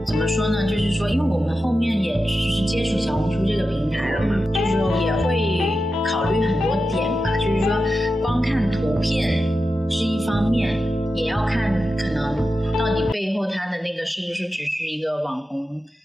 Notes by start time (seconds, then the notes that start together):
0.08 A1 A3 C4 E4
0.13 A4
0.78 A1
1.11 E2
2.15 A1
3.16 A1
3.88 A3 B3
3.93 C4 D4
3.99 E4 F4
4.04 G4
4.08 A4 B4
4.12 C5 D5
4.18 A1 A3 C4 E4 A4
4.55 A4
4.87 A1 E4
5.20 E2 A4
5.60 A4
5.93 E4
6.24 A1 A4
6.61 A4
6.93 E4
7.25 A1 A4
7.62 A4
8.27 A1 A3 C4 E4
8.96 A1
9.30 E2
10.33 A1
11.36 A1
12.37 A1 A3 C4 E4 A4
12.74 A4
13.08 A1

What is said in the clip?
怎么说呢？就是说，因为我们后面也就是接触小红书这个平台了嘛，就是说也会考虑很多点吧。就是说，光看图片是一方面，也要看可能到底背后他的那个是不是只是一个网红